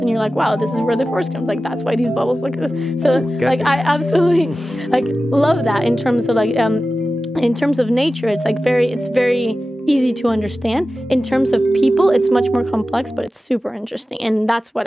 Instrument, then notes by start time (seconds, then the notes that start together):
marimba
0.09 D3 A4 F5
0.25 C4
0.41 E3 B4 G5
0.57 C4 D5 B5
0.74 E4 C5 A5
0.90 C4 A4 F5
1.06 E3 B4 G5
1.23 C4
1.39 E4
1.55 C4
1.71 E3 A4 F5
1.88 C4
2.04 C3 G4 E5
2.21 B3
2.37 E3
2.53 B3
2.69 E3 E4 C5
2.86 B3
3.02 E3 G4 E5
3.18 B3
3.35 E3
3.50 B3
3.67 E3
3.85 B3
4.00 E3 G4 D5
4.18 B3
4.36 G3
4.53 B3
4.69 G3 D4 B4
4.87 B3 G4
5.02 A#2 D4 A#4
5.20 C4
5.37 D3 E4 C5
5.55 C4 G4 E5
5.73 D3 F4 D5
5.92 C4
6.10 C3 E4 C5
6.17 E4 C5
6.25 E4 C5
6.29 B3 E4 C5
6.40 E4 C5
6.47 E3 E4 C5
6.55 E4 C5
6.60 E4 C5
6.65 B3 E4 C5
6.76 E4 C5
6.82 E3 E4 C5
6.91 E4 C5
6.98 B3 E4 C5
7.05 E4 C5
7.18 E3
7.36 B3
7.55 E3
7.73 B3
7.93 E3
8.11 B3
8.28 D#3 D#5
8.46 C4
8.63 G4
8.80 C4
8.97 G3 D5
9.13 G4
9.31 G3 C5
9.46 C4
9.62 G4
9.79 C4
9.95 A#3 A#4
10.12 C4
10.28 F2 A4
10.46 C3
10.64 A3
10.80 C4
10.96 C3 C5
11.14 A3
11.31 C3 G4
11.37 G4
11.45 C4 G4
11.51 G4
11.59 G4
11.65 A3 G4
11.72 G4
11.79 G4
11.83 C4 G4
11.93 G4
12.01 B3 G4
12.08 G4
12.16 C4 G4
12.24 G4
12.36 F#2 F#5
12.54 D#4
12.70 A#4
12.88 D#4
13.04 A#3 F5
13.21 A#4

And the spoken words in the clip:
And you're like, wow, this is where the force comes. Like that's why these bubbles look. So got like that. I absolutely like love that in terms of like um in terms of nature. It's like very it's very easy to understand. In terms of people, it's much more complex, but it's super interesting, and that's what